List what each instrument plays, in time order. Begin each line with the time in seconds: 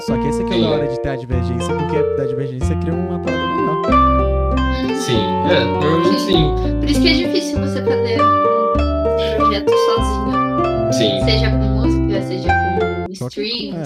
Already playing: mandolin A#4
0.08 upright bass A#1, nylon-string guitar A#3
0.70 nylon-string guitar F4 A#4 D5
1.32 upright bass F2, nylon-string guitar F3
1.60 mandolin C5
1.69 mandolin A#4
1.79 mandolin A4
1.89 mandolin A#4
1.95 nylon-string guitar A4 A#4 D5
2.61 upright bass F2, nylon-string guitar F3
2.92 nylon-string guitar G4
3.25 nylon-string guitar C4, mandolin C5
3.58 nylon-string guitar G4
3.83 mandolin E5
3.88 upright bass C2, nylon-string guitar C4, mandolin D5
4.19 nylon-string guitar G4
4.51 nylon-string guitar C4
4.57 mandolin C5
4.84 nylon-string guitar G4
4.88 mandolin A4
5.14 upright bass F#2, nylon-string guitar F#3
5.44 nylon-string guitar D4
5.51 mandolin A#4
5.74 nylon-string guitar F#4
5.81 mandolin C5
6.04 nylon-string guitar D4
6.34 upright bass A1, nylon-string guitar F#4
6.64 nylon-string guitar D4
6.95 nylon-string guitar C4
7.24 nylon-string guitar D4
7.56 upright bass G2, nylon-string guitar G3
7.87 nylon-string guitar A#4
8.16 nylon-string guitar D4, mandolin D5
8.44 nylon-string guitar A#4
8.74 upright bass D2, nylon-string guitar D4
8.79 mandolin E5
9.05 nylon-string guitar A#4
9.38 nylon-string guitar D4, mandolin D5
9.67 nylon-string guitar A#4
9.72 mandolin C5
9.97 upright bass C2, nylon-string guitar C3
10.26 nylon-string guitar C4
10.33 mandolin D5
10.58 nylon-string guitar F4
10.64 mandolin E5
10.90 nylon-string guitar C4
11.21 upright bass C2, nylon-string guitar C3
11.52 nylon-string guitar C4
11.84 nylon-string guitar E4
12.15 nylon-string guitar C4
12.44 upright bass F2, nylon-string guitar F3
12.49 mandolin G5
12.77 nylon-string guitar A4
12.81 mandolin F5